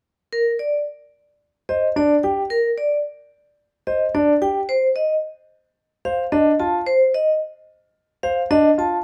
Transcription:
0.33 0.50 A#4 medium
0.59 0.77 D5 soft
1.69 1.87 C5 medium
1.69 1.87 D#5 soft
1.96 2.14 D4 medium
1.96 2.14 D5 medium
2.23 2.41 G4 medium
2.23 2.41 G5 medium
2.50 2.68 A#4 medium
2.78 2.96 D5 medium
3.87 4.05 C5 medium
3.87 4.05 D#5 soft
4.15 4.32 D4 medium
4.15 4.32 D5 medium
4.42 4.59 G4 medium
4.42 4.59 G5 medium
4.69 4.87 C5 medium
4.96 5.14 D#5 medium
6.05 6.23 C5 medium
6.05 6.23 F5 medium
6.32 6.50 D4 medium
6.32 6.50 D#5 medium
6.60 6.77 F4 medium
6.60 6.77 A5 medium
6.86 7.05 C5 medium
7.14 7.32 D#5 medium
8.23 8.41 C5 medium
8.23 8.41 F5 medium
8.51 8.68 D4 medium
8.51 8.68 D#5 medium
8.78 8.96 F4 medium
8.78 8.96 A5 medium

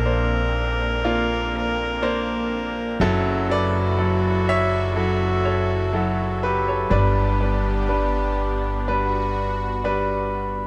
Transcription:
0.00 2.96 A#1 medium
0.00 2.96 A#2 medium
0.00 0.06 A#3 medium
0.00 2.97 A#3 medium
0.00 2.96 C4 medium
0.00 0.06 D4 medium
0.00 2.95 D4 medium
0.00 1.02 A4 medium
0.00 3.02 A#4 loud
0.00 0.06 C5 loud
0.00 3.02 D5 medium
0.00 3.02 F5 medium
0.06 0.89 A#3 medium
0.06 0.89 D4 medium
0.06 0.89 C5 medium
1.04 1.88 A#3 medium
1.04 1.87 D4 medium
1.04 1.88 F4 medium
2.02 2.85 A#3 medium
2.02 2.85 D4 medium
2.02 2.86 C5 medium
3.00 6.86 F#1 medium
3.00 6.87 F#1 medium
3.00 6.87 F#2 medium
3.00 6.88 C#3 medium
3.00 3.42 F#3 loud
3.00 6.87 F#3 medium
3.00 3.42 E4 medium
3.00 6.87 E4 medium
3.00 6.93 F#4 loud
3.00 3.42 A4 loud
3.00 6.87 A4 medium
3.50 3.91 F#3 medium
3.50 3.91 E4 medium
3.50 3.91 A4 medium
3.50 4.44 B4 medium
3.50 4.44 D5 loud
3.98 4.81 F#3 medium
3.98 4.81 E4 medium
3.98 4.81 A4 medium
4.49 5.41 C#5 medium
4.49 5.48 E5 loud
4.95 5.78 F#3 medium
4.95 5.78 E4 medium
4.95 5.45 A4 medium
5.45 5.91 A4 medium
5.45 5.95 C#5 medium
5.93 6.76 F#3 medium
5.93 6.76 E4 medium
5.93 6.39 F#4 medium
5.93 6.43 A4 medium
6.43 6.66 G4 medium
6.43 6.67 B4 medium
6.68 6.91 A4 medium
6.68 6.92 C#5 medium
6.90 10.67 G1 medium
6.90 10.67 G2 medium
6.90 7.32 G3 medium
6.90 10.67 B3 medium
6.90 7.32 D4 medium
6.90 10.67 D4 medium
6.90 10.33 D4 medium
6.90 8.84 G4 medium
6.90 7.32 B4 loud
6.90 9.80 D5 medium
7.40 7.82 G3 medium
7.40 7.81 D4 medium
7.40 7.82 B4 medium
7.89 8.72 G3 medium
7.89 8.72 D4 medium
7.89 8.72 B4 medium
8.87 9.70 G3 medium
8.87 9.70 D4 medium
8.87 10.67 F#4 medium
8.87 9.70 B4 medium
9.84 10.67 G3 medium
9.84 10.67 D4 medium
9.84 10.67 B4 medium

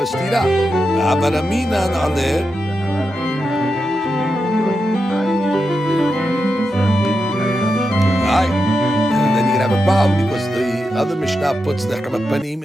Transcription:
0.00 0.14 A5 medium
0.11 0.42 C3 medium
0.11 0.21 A4 medium
0.11 0.27 C5 medium
0.11 0.44 F5 medium
0.28 0.33 D5 medium
0.41 0.72 F2 medium
0.41 0.71 G4 medium
0.41 0.56 C5 medium
0.41 0.74 G5 medium
0.57 0.63 B4 medium
0.71 1.02 F#2 medium
0.71 0.87 F#4 medium
0.71 1.35 A4 medium
0.71 1.32 A5 medium
0.88 1.02 E4 medium
1.01 1.33 G2 medium
1.01 1.20 D4 medium
1.18 1.34 E4 medium
1.31 2.54 E2 medium
1.31 1.47 C4 medium
1.31 2.54 C5 medium
1.31 2.51 G5 medium
1.49 1.54 D4 soft
1.63 1.80 C4 medium
1.79 1.95 B3 soft
1.94 2.08 C4 medium
2.08 2.23 D4 medium
2.24 2.38 E4 medium
2.39 2.53 F4 medium
2.53 3.13 G2 medium
2.53 2.62 E4 soft
2.53 3.13 G4 medium
2.53 3.13 G5 soft
2.84 3.01 D4 soft
2.99 3.14 C4 medium
3.14 3.28 E3 medium
3.14 3.42 C4 medium
3.14 4.31 G4 medium
3.14 3.42 C6 medium
3.29 3.45 D3 medium
3.44 3.58 C3 medium
3.44 3.74 D4 medium
3.44 4.96 A5 medium
3.59 3.74 B2 medium
3.75 3.83 C3 medium
3.75 4.07 E4 medium
4.04 4.21 D3 medium
4.04 4.37 C4 medium
4.19 4.35 E3 medium
4.33 4.95 F3 medium
4.33 4.50 B3 medium
4.33 4.96 A4 medium
4.51 4.65 A3 medium
4.66 4.80 G3 medium
4.80 4.96 A3 medium
4.93 5.52 G3 medium
4.93 5.12 B3 medium
4.93 5.53 B4 medium
4.93 5.23 G5 medium
5.10 5.24 D4 medium
5.24 5.31 E4 medium
5.24 5.55 A5 medium
5.40 5.56 D4 medium
5.53 6.11 D3 medium
5.53 5.68 G4 medium
5.53 6.74 B4 medium
5.53 6.14 B5 medium
5.69 5.75 F4 medium
5.84 6.00 E4 medium
5.99 6.12 D4 medium
6.12 6.28 E3 medium
6.12 6.71 C4 medium
6.12 6.71 C6 medium
6.27 6.41 F3 medium
6.42 6.48 G3 medium
6.57 6.63 A3 medium
6.72 7.02 G2 medium
6.72 6.86 B3 medium
6.72 7.32 D5 medium
6.72 7.34 B5 medium
6.86 6.92 A3 medium
7.01 7.30 A2 medium
7.01 7.15 G3 medium
7.16 7.33 F#3 medium
7.31 7.62 B2 medium
7.31 7.62 G3 medium
7.31 7.90 D5 medium
7.31 7.93 D6 medium
7.60 7.89 A2 medium
7.60 7.75 A3 medium
7.76 7.91 B3 medium
7.90 8.07 G2 medium
7.90 8.52 C4 medium
7.90 8.49 E5 medium
7.90 8.51 C6 medium
8.06 8.21 F#2 medium
8.20 8.36 D2 medium
8.35 8.51 E2 medium
8.50 8.64 F#2 medium
8.50 9.12 D4 medium
8.50 9.68 D5 medium
8.50 9.12 B5 medium
8.65 8.71 A2 medium
8.80 8.94 B2 medium
8.95 9.01 A2 medium
9.10 9.27 D3 medium
9.10 9.70 A3 medium
9.10 9.71 A5 medium
9.25 9.41 C3 medium
9.40 9.56 B2 medium
9.55 9.71 A2 medium
9.69 10.29 G2 medium
9.69 9.76 B3 medium
9.69 10.29 D5 medium
9.69 10.30 G5 medium
9.85 9.99 C4 medium
10.00 10.14 D4 medium
10.15 10.30 E4 medium
10.30 10.86 B2 medium
10.30 12.06 F#4 medium
10.30 10.62 D#5 medium
10.61 10.90 E5 medium
10.90 10.98 A2 medium
10.90 10.99 F#5 medium
11.20 11.49 F#2 medium
11.20 11.50 E5 medium
11.50 11.81 G2 medium
11.50 11.57 D5 medium
11.66 11.80 C5 medium
11.80 12.09 A2 medium
11.80 11.98 B4 medium
11.96 12.10 C5 medium
12.10 12.41 A2 medium
12.10 12.16 E4 medium
12.10 12.42 C#5 medium
12.25 12.39 D4 medium

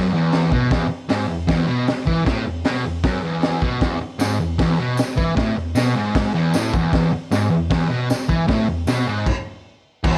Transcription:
0.00 0.12 F#2 loud
0.13 0.51 E2 loud
0.32 snare loud
0.32 open hi-hat medium
0.52 0.71 B2 loud
0.52 kick medium
0.71 0.88 E2 medium
0.71 kick loud
0.71 snare loud
0.71 open hi-hat medium
0.89 muted distorted electric guitar stroke medium
1.09 1.28 G#2 loud
1.09 snare loud
1.09 open hi-hat medium
1.28 1.44 E2 medium
1.47 1.67 E2 loud
1.47 kick loud
1.47 snare loud
1.47 open hi-hat medium
1.67 1.86 B2 loud
1.87 muted distorted electric guitar stroke medium
1.87 snare loud
1.87 open hi-hat medium
2.06 2.25 E3 medium
2.06 kick medium
2.25 2.45 A2 loud
2.25 kick loud
2.25 snare loud
2.25 open hi-hat medium
2.45 2.61 E2 medium
2.65 2.84 B2 loud
2.65 snare loud
2.65 open hi-hat medium
2.85 3.01 E2 medium
3.04 3.23 F#2 loud
3.04 kick loud
3.04 snare loud
3.04 open hi-hat medium
3.24 3.62 E2 loud
3.42 snare loud
3.42 open hi-hat medium
3.61 3.81 B2 loud
3.61 kick medium
3.81 4.00 E2 medium
3.81 kick loud
3.81 snare loud
3.81 open hi-hat medium
4.01 muted distorted electric guitar stroke medium
4.19 4.39 G#2 loud
4.19 snare loud
4.19 open hi-hat medium
4.19 tambourine loud
4.40 4.56 E2 medium
4.59 4.78 E2 loud
4.59 kick loud
4.59 snare loud
4.59 open hi-hat medium
4.79 4.98 B2 loud
4.97 muted distorted electric guitar stroke medium
4.97 snare loud
4.97 open hi-hat medium
4.97 tambourine loud
5.17 5.35 E3 loud
5.17 kick medium
5.36 5.55 A2 medium
5.36 kick loud
5.36 snare loud
5.36 open hi-hat medium
5.55 5.72 E2 medium
5.75 5.94 B2 loud
5.75 snare loud
5.75 open hi-hat medium
5.75 tambourine loud
5.96 6.34 G#2 loud
6.15 kick loud
6.15 snare loud
6.15 open hi-hat medium
6.34 6.53 E2 loud
6.54 6.73 A2 loud
6.54 snare loud
6.54 open hi-hat medium
6.54 tambourine loud
6.74 6.92 E2 loud
6.74 kick medium
6.93 7.12 E2 loud
6.93 kick loud
6.93 snare loud
6.93 open hi-hat medium
7.13 muted distorted electric guitar stroke medium
7.31 7.50 G#2 loud
7.31 snare loud
7.31 open hi-hat medium
7.31 tambourine loud
7.50 7.66 E2 medium
7.70 7.89 E2 medium
7.70 kick loud
7.70 snare loud
7.70 open hi-hat medium
7.89 8.09 B2 loud
8.09 muted distorted electric guitar stroke medium
8.09 snare loud
8.09 open hi-hat medium
8.09 tambourine medium
8.28 8.47 E3 loud
8.28 kick medium
8.47 8.67 A2 medium
8.47 kick loud
8.47 snare loud
8.47 open hi-hat medium
8.68 8.83 E2 medium
8.87 9.06 B2 loud
8.87 snare loud
8.87 open hi-hat medium
8.87 tambourine medium
9.07 9.26 G#2 medium
9.26 kick loud
9.26 crash loud
10.04 10.17 E2 medium
10.04 kick loud
10.04 crash loud

